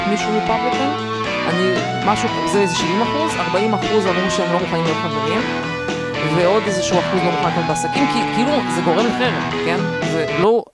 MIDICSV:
0, 0, Header, 1, 6, 480
1, 0, Start_track
1, 0, Tempo, 515907
1, 1158, Time_signature, 4, 2, 24, 8
1, 9713, End_track
2, 0, Start_track
2, 0, Title_t, "Electric slide guitar"
2, 0, Program_c, 0, 29
2, 0, Note_on_c, 0, 77, 92
2, 180, Note_off_c, 0, 77, 0
2, 184, Note_on_c, 0, 78, 86
2, 874, Note_off_c, 0, 78, 0
2, 1178, Note_on_c, 0, 74, 80
2, 1392, Note_off_c, 0, 74, 0
2, 1402, Note_on_c, 0, 75, 87
2, 1624, Note_off_c, 0, 75, 0
2, 1638, Note_on_c, 0, 78, 90
2, 2127, Note_on_c, 0, 83, 107
2, 2133, Note_off_c, 0, 78, 0
2, 2360, Note_off_c, 0, 83, 0
2, 2363, Note_on_c, 0, 81, 91
2, 2570, Note_off_c, 0, 81, 0
2, 2573, Note_on_c, 0, 83, 99
2, 3064, Note_off_c, 0, 83, 0
2, 3067, Note_on_c, 0, 81, 85
2, 3320, Note_off_c, 0, 81, 0
2, 3321, Note_on_c, 0, 78, 86
2, 3556, Note_off_c, 0, 78, 0
2, 3560, Note_on_c, 0, 77, 82
2, 3624, Note_off_c, 0, 77, 0
2, 3783, Note_on_c, 0, 75, 73
2, 4236, Note_off_c, 0, 75, 0
2, 5020, Note_on_c, 0, 71, 78
2, 5238, Note_off_c, 0, 71, 0
2, 5250, Note_on_c, 0, 71, 82
2, 5691, Note_off_c, 0, 71, 0
2, 5733, Note_on_c, 0, 74, 80
2, 5972, Note_off_c, 0, 74, 0
2, 5980, Note_on_c, 0, 76, 86
2, 6042, Note_off_c, 0, 76, 0
2, 6211, Note_on_c, 0, 74, 88
2, 6672, Note_on_c, 0, 78, 88
2, 6699, Note_off_c, 0, 74, 0
2, 6910, Note_off_c, 0, 78, 0
2, 6914, Note_on_c, 0, 80, 89
2, 8561, Note_off_c, 0, 80, 0
2, 8867, Note_on_c, 0, 68, 84
2, 9101, Note_off_c, 0, 68, 0
2, 9107, Note_on_c, 0, 71, 90
2, 9322, Note_on_c, 0, 76, 86
2, 9342, Note_off_c, 0, 71, 0
2, 9713, Note_off_c, 0, 76, 0
2, 9713, End_track
3, 0, Start_track
3, 0, Title_t, "Lead electric guitar"
3, 0, Program_c, 1, 29
3, 0, Note_on_c, 1, 66, 81
3, 162, Note_off_c, 1, 66, 0
3, 197, Note_on_c, 1, 69, 73
3, 880, Note_off_c, 1, 69, 0
3, 1185, Note_on_c, 1, 63, 72
3, 1396, Note_off_c, 1, 63, 0
3, 1420, Note_on_c, 1, 65, 69
3, 1633, Note_off_c, 1, 65, 0
3, 1664, Note_on_c, 1, 69, 75
3, 2098, Note_off_c, 1, 69, 0
3, 2119, Note_on_c, 1, 75, 87
3, 2342, Note_off_c, 1, 75, 0
3, 2366, Note_on_c, 1, 71, 77
3, 2586, Note_off_c, 1, 71, 0
3, 2601, Note_on_c, 1, 75, 85
3, 3046, Note_off_c, 1, 75, 0
3, 3057, Note_on_c, 1, 71, 80
3, 3290, Note_off_c, 1, 71, 0
3, 3309, Note_on_c, 1, 69, 69
3, 3537, Note_off_c, 1, 69, 0
3, 3551, Note_on_c, 1, 66, 69
3, 3617, Note_off_c, 1, 66, 0
3, 3790, Note_on_c, 1, 66, 61
3, 4240, Note_off_c, 1, 66, 0
3, 5032, Note_on_c, 1, 62, 67
3, 5229, Note_off_c, 1, 62, 0
3, 5240, Note_on_c, 1, 62, 65
3, 5686, Note_off_c, 1, 62, 0
3, 5721, Note_on_c, 1, 64, 66
3, 5943, Note_off_c, 1, 64, 0
3, 5952, Note_on_c, 1, 68, 71
3, 6018, Note_off_c, 1, 68, 0
3, 6201, Note_on_c, 1, 64, 77
3, 6647, Note_off_c, 1, 64, 0
3, 6677, Note_on_c, 1, 68, 76
3, 6901, Note_off_c, 1, 68, 0
3, 6921, Note_on_c, 1, 71, 79
3, 8565, Note_off_c, 1, 71, 0
3, 8885, Note_on_c, 1, 59, 73
3, 9088, Note_off_c, 1, 59, 0
3, 9121, Note_on_c, 1, 62, 72
3, 9326, Note_off_c, 1, 62, 0
3, 9366, Note_on_c, 1, 68, 82
3, 9713, Note_off_c, 1, 68, 0
3, 9713, End_track
4, 0, Start_track
4, 0, Title_t, "Distorted electric guitar"
4, 0, Program_c, 2, 30
4, 0, Note_on_c, 2, 53, 89
4, 423, Note_off_c, 2, 53, 0
4, 426, Note_on_c, 2, 52, 95
4, 665, Note_off_c, 2, 52, 0
4, 665, Note_on_c, 2, 57, 95
4, 1145, Note_off_c, 2, 57, 0
4, 1159, Note_on_c, 2, 47, 101
4, 1385, Note_off_c, 2, 47, 0
4, 1397, Note_on_c, 2, 47, 73
4, 1590, Note_off_c, 2, 47, 0
4, 1638, Note_on_c, 2, 47, 69
4, 1830, Note_off_c, 2, 47, 0
4, 1875, Note_on_c, 2, 45, 95
4, 2110, Note_off_c, 2, 45, 0
4, 2122, Note_on_c, 2, 52, 99
4, 2349, Note_off_c, 2, 52, 0
4, 2353, Note_on_c, 2, 47, 74
4, 2548, Note_off_c, 2, 47, 0
4, 2589, Note_on_c, 2, 47, 101
4, 2827, Note_off_c, 2, 47, 0
4, 2829, Note_on_c, 2, 57, 101
4, 3065, Note_on_c, 2, 47, 106
4, 3066, Note_off_c, 2, 57, 0
4, 3301, Note_off_c, 2, 47, 0
4, 3312, Note_on_c, 2, 47, 70
4, 3507, Note_off_c, 2, 47, 0
4, 3556, Note_on_c, 2, 57, 94
4, 3783, Note_on_c, 2, 53, 93
4, 3790, Note_off_c, 2, 57, 0
4, 4263, Note_off_c, 2, 53, 0
4, 4276, Note_on_c, 2, 52, 91
4, 4510, Note_off_c, 2, 52, 0
4, 4510, Note_on_c, 2, 57, 101
4, 4976, Note_on_c, 2, 40, 93
4, 4987, Note_off_c, 2, 57, 0
4, 5207, Note_off_c, 2, 40, 0
4, 5218, Note_on_c, 2, 40, 69
4, 5420, Note_off_c, 2, 40, 0
4, 5473, Note_on_c, 2, 40, 65
4, 5668, Note_off_c, 2, 40, 0
4, 5707, Note_on_c, 2, 50, 90
4, 5943, Note_off_c, 2, 50, 0
4, 5947, Note_on_c, 2, 45, 94
4, 6185, Note_off_c, 2, 45, 0
4, 6187, Note_on_c, 2, 40, 70
4, 6385, Note_off_c, 2, 40, 0
4, 6435, Note_on_c, 2, 40, 99
4, 6670, Note_off_c, 2, 40, 0
4, 6676, Note_on_c, 2, 50, 100
4, 6910, Note_off_c, 2, 50, 0
4, 6913, Note_on_c, 2, 40, 105
4, 7135, Note_off_c, 2, 40, 0
4, 7146, Note_on_c, 2, 40, 73
4, 7345, Note_off_c, 2, 40, 0
4, 7378, Note_on_c, 2, 50, 95
4, 7610, Note_off_c, 2, 50, 0
4, 7621, Note_on_c, 2, 50, 91
4, 7863, Note_off_c, 2, 50, 0
4, 7867, Note_on_c, 2, 47, 92
4, 8587, Note_off_c, 2, 47, 0
4, 8599, Note_on_c, 2, 40, 102
4, 8833, Note_off_c, 2, 40, 0
4, 8844, Note_on_c, 2, 40, 100
4, 9076, Note_off_c, 2, 40, 0
4, 9089, Note_on_c, 2, 40, 75
4, 9278, Note_off_c, 2, 40, 0
4, 9325, Note_on_c, 2, 40, 70
4, 9516, Note_off_c, 2, 40, 0
4, 9566, Note_on_c, 2, 50, 92
4, 9713, Note_off_c, 2, 50, 0
4, 9713, End_track
5, 0, Start_track
5, 0, Title_t, "Picked electric bass"
5, 0, Program_c, 3, 34
5, 0, Note_on_c, 3, 41, 88
5, 402, Note_off_c, 3, 41, 0
5, 432, Note_on_c, 3, 40, 88
5, 658, Note_off_c, 3, 40, 0
5, 672, Note_on_c, 3, 45, 90
5, 1122, Note_off_c, 3, 45, 0
5, 1153, Note_on_c, 3, 35, 94
5, 1379, Note_off_c, 3, 35, 0
5, 1399, Note_on_c, 3, 35, 81
5, 1622, Note_off_c, 3, 35, 0
5, 1636, Note_on_c, 3, 35, 76
5, 1860, Note_off_c, 3, 35, 0
5, 1875, Note_on_c, 3, 33, 91
5, 2100, Note_off_c, 3, 33, 0
5, 2115, Note_on_c, 3, 40, 92
5, 2340, Note_off_c, 3, 40, 0
5, 2355, Note_on_c, 3, 35, 74
5, 2580, Note_off_c, 3, 35, 0
5, 2595, Note_on_c, 3, 35, 97
5, 2820, Note_off_c, 3, 35, 0
5, 2831, Note_on_c, 3, 45, 89
5, 3058, Note_off_c, 3, 45, 0
5, 3074, Note_on_c, 3, 35, 86
5, 3299, Note_off_c, 3, 35, 0
5, 3309, Note_on_c, 3, 35, 77
5, 3536, Note_off_c, 3, 35, 0
5, 3543, Note_on_c, 3, 45, 84
5, 3773, Note_off_c, 3, 45, 0
5, 3796, Note_on_c, 3, 41, 87
5, 4243, Note_off_c, 3, 41, 0
5, 4272, Note_on_c, 3, 40, 86
5, 4498, Note_off_c, 3, 40, 0
5, 4517, Note_on_c, 3, 45, 89
5, 4964, Note_off_c, 3, 45, 0
5, 4994, Note_on_c, 3, 28, 88
5, 5219, Note_off_c, 3, 28, 0
5, 5229, Note_on_c, 3, 28, 72
5, 5456, Note_off_c, 3, 28, 0
5, 5473, Note_on_c, 3, 28, 77
5, 5699, Note_off_c, 3, 28, 0
5, 5709, Note_on_c, 3, 38, 83
5, 5937, Note_off_c, 3, 38, 0
5, 5951, Note_on_c, 3, 33, 93
5, 6170, Note_off_c, 3, 33, 0
5, 6175, Note_on_c, 3, 28, 71
5, 6409, Note_off_c, 3, 28, 0
5, 6423, Note_on_c, 3, 28, 87
5, 6654, Note_off_c, 3, 28, 0
5, 6671, Note_on_c, 3, 38, 91
5, 6898, Note_off_c, 3, 38, 0
5, 6910, Note_on_c, 3, 28, 89
5, 7137, Note_off_c, 3, 28, 0
5, 7152, Note_on_c, 3, 28, 76
5, 7378, Note_off_c, 3, 28, 0
5, 7387, Note_on_c, 3, 38, 88
5, 7616, Note_off_c, 3, 38, 0
5, 7643, Note_on_c, 3, 38, 92
5, 7865, Note_off_c, 3, 38, 0
5, 7883, Note_on_c, 3, 35, 93
5, 8565, Note_off_c, 3, 35, 0
5, 8601, Note_on_c, 3, 28, 86
5, 8825, Note_off_c, 3, 28, 0
5, 8845, Note_on_c, 3, 28, 94
5, 9067, Note_off_c, 3, 28, 0
5, 9080, Note_on_c, 3, 28, 76
5, 9304, Note_off_c, 3, 28, 0
5, 9323, Note_on_c, 3, 28, 77
5, 9546, Note_off_c, 3, 28, 0
5, 9565, Note_on_c, 3, 38, 91
5, 9713, Note_off_c, 3, 38, 0
5, 9713, End_track
6, 0, Start_track
6, 0, Title_t, "Drums"
6, 188, Note_on_c, 9, 46, 73
6, 281, Note_off_c, 9, 46, 0
6, 428, Note_on_c, 9, 46, 51
6, 433, Note_on_c, 9, 36, 106
6, 521, Note_off_c, 9, 46, 0
6, 526, Note_off_c, 9, 36, 0
6, 670, Note_on_c, 9, 46, 64
6, 674, Note_on_c, 9, 38, 101
6, 763, Note_off_c, 9, 46, 0
6, 767, Note_off_c, 9, 38, 0
6, 913, Note_on_c, 9, 46, 51
6, 1006, Note_off_c, 9, 46, 0
6, 1044, Note_on_c, 9, 38, 31
6, 1138, Note_off_c, 9, 38, 0
6, 1153, Note_on_c, 9, 46, 68
6, 1155, Note_on_c, 9, 36, 103
6, 1246, Note_off_c, 9, 46, 0
6, 1248, Note_off_c, 9, 36, 0
6, 1395, Note_on_c, 9, 46, 53
6, 1488, Note_off_c, 9, 46, 0
6, 1635, Note_on_c, 9, 46, 73
6, 1638, Note_on_c, 9, 38, 105
6, 1728, Note_off_c, 9, 46, 0
6, 1731, Note_off_c, 9, 38, 0
6, 1877, Note_on_c, 9, 36, 98
6, 1882, Note_on_c, 9, 46, 57
6, 1970, Note_off_c, 9, 36, 0
6, 1975, Note_off_c, 9, 46, 0
6, 2117, Note_on_c, 9, 36, 101
6, 2120, Note_on_c, 9, 46, 72
6, 2210, Note_off_c, 9, 36, 0
6, 2213, Note_off_c, 9, 46, 0
6, 2357, Note_on_c, 9, 46, 55
6, 2450, Note_off_c, 9, 46, 0
6, 2599, Note_on_c, 9, 46, 71
6, 2603, Note_on_c, 9, 38, 99
6, 2692, Note_off_c, 9, 46, 0
6, 2696, Note_off_c, 9, 38, 0
6, 2837, Note_on_c, 9, 36, 92
6, 2840, Note_on_c, 9, 46, 52
6, 2930, Note_off_c, 9, 36, 0
6, 2933, Note_off_c, 9, 46, 0
6, 2964, Note_on_c, 9, 38, 32
6, 3057, Note_off_c, 9, 38, 0
6, 3074, Note_on_c, 9, 46, 75
6, 3076, Note_on_c, 9, 36, 100
6, 3167, Note_off_c, 9, 46, 0
6, 3169, Note_off_c, 9, 36, 0
6, 3311, Note_on_c, 9, 46, 54
6, 3404, Note_off_c, 9, 46, 0
6, 3551, Note_on_c, 9, 46, 76
6, 3555, Note_on_c, 9, 38, 106
6, 3644, Note_off_c, 9, 46, 0
6, 3648, Note_off_c, 9, 38, 0
6, 3796, Note_on_c, 9, 36, 95
6, 3796, Note_on_c, 9, 46, 52
6, 3889, Note_off_c, 9, 36, 0
6, 3889, Note_off_c, 9, 46, 0
6, 4033, Note_on_c, 9, 46, 72
6, 4126, Note_off_c, 9, 46, 0
6, 4274, Note_on_c, 9, 36, 101
6, 4275, Note_on_c, 9, 46, 52
6, 4367, Note_off_c, 9, 36, 0
6, 4369, Note_off_c, 9, 46, 0
6, 4514, Note_on_c, 9, 46, 66
6, 4517, Note_on_c, 9, 38, 100
6, 4607, Note_off_c, 9, 46, 0
6, 4610, Note_off_c, 9, 38, 0
6, 4755, Note_on_c, 9, 46, 49
6, 4848, Note_off_c, 9, 46, 0
6, 4884, Note_on_c, 9, 38, 33
6, 4977, Note_off_c, 9, 38, 0
6, 4995, Note_on_c, 9, 36, 92
6, 5004, Note_on_c, 9, 46, 65
6, 5088, Note_off_c, 9, 36, 0
6, 5097, Note_off_c, 9, 46, 0
6, 5234, Note_on_c, 9, 46, 49
6, 5327, Note_off_c, 9, 46, 0
6, 5470, Note_on_c, 9, 46, 65
6, 5474, Note_on_c, 9, 38, 103
6, 5563, Note_off_c, 9, 46, 0
6, 5567, Note_off_c, 9, 38, 0
6, 5714, Note_on_c, 9, 36, 95
6, 5714, Note_on_c, 9, 46, 49
6, 5807, Note_off_c, 9, 36, 0
6, 5807, Note_off_c, 9, 46, 0
6, 5956, Note_on_c, 9, 36, 101
6, 5958, Note_on_c, 9, 46, 71
6, 6049, Note_off_c, 9, 36, 0
6, 6051, Note_off_c, 9, 46, 0
6, 6201, Note_on_c, 9, 46, 56
6, 6294, Note_off_c, 9, 46, 0
6, 6428, Note_on_c, 9, 46, 73
6, 6432, Note_on_c, 9, 38, 100
6, 6521, Note_off_c, 9, 46, 0
6, 6525, Note_off_c, 9, 38, 0
6, 6675, Note_on_c, 9, 36, 101
6, 6679, Note_on_c, 9, 46, 52
6, 6768, Note_off_c, 9, 36, 0
6, 6772, Note_off_c, 9, 46, 0
6, 6796, Note_on_c, 9, 38, 32
6, 6889, Note_off_c, 9, 38, 0
6, 6911, Note_on_c, 9, 46, 77
6, 6915, Note_on_c, 9, 36, 100
6, 7004, Note_off_c, 9, 46, 0
6, 7008, Note_off_c, 9, 36, 0
6, 7158, Note_on_c, 9, 46, 56
6, 7251, Note_off_c, 9, 46, 0
6, 7397, Note_on_c, 9, 46, 70
6, 7401, Note_on_c, 9, 38, 109
6, 7490, Note_off_c, 9, 46, 0
6, 7494, Note_off_c, 9, 38, 0
6, 7644, Note_on_c, 9, 36, 98
6, 7648, Note_on_c, 9, 46, 55
6, 7737, Note_off_c, 9, 36, 0
6, 7741, Note_off_c, 9, 46, 0
6, 7884, Note_on_c, 9, 36, 101
6, 7888, Note_on_c, 9, 46, 74
6, 7977, Note_off_c, 9, 36, 0
6, 7981, Note_off_c, 9, 46, 0
6, 8123, Note_on_c, 9, 46, 57
6, 8216, Note_off_c, 9, 46, 0
6, 8358, Note_on_c, 9, 46, 70
6, 8362, Note_on_c, 9, 38, 107
6, 8451, Note_off_c, 9, 46, 0
6, 8455, Note_off_c, 9, 38, 0
6, 8605, Note_on_c, 9, 36, 95
6, 8608, Note_on_c, 9, 46, 51
6, 8698, Note_off_c, 9, 36, 0
6, 8701, Note_off_c, 9, 46, 0
6, 8738, Note_on_c, 9, 38, 32
6, 8831, Note_off_c, 9, 38, 0
6, 8846, Note_on_c, 9, 46, 68
6, 8848, Note_on_c, 9, 36, 105
6, 8939, Note_off_c, 9, 46, 0
6, 8941, Note_off_c, 9, 36, 0
6, 9091, Note_on_c, 9, 46, 50
6, 9184, Note_off_c, 9, 46, 0
6, 9323, Note_on_c, 9, 46, 69
6, 9327, Note_on_c, 9, 38, 105
6, 9416, Note_off_c, 9, 46, 0
6, 9420, Note_off_c, 9, 38, 0
6, 9560, Note_on_c, 9, 46, 52
6, 9565, Note_on_c, 9, 36, 95
6, 9653, Note_off_c, 9, 46, 0
6, 9658, Note_off_c, 9, 36, 0
6, 9713, End_track
0, 0, End_of_file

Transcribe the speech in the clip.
מישהו רפובליקן, אני, משהו, זה איזה 70 אחוז, 40 אחוז אמרו שהם לא מוכנים להיות חברים, ועוד איזשהו אחוז לא מוכן לקנות בעסקים, כי כאילו זה גורם לחרם, כן? זה לא,